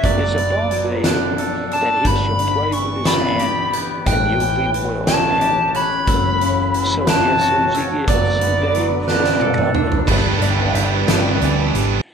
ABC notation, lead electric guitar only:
X:1
M:6/8
L:1/8
Q:3/8=60
K:Glyd
V:1 name="Lead electric guitar"
d3 z2 a | b2 c' b3 | g2 z a2 b- | b3 a3 |
d4- d z | z6 |]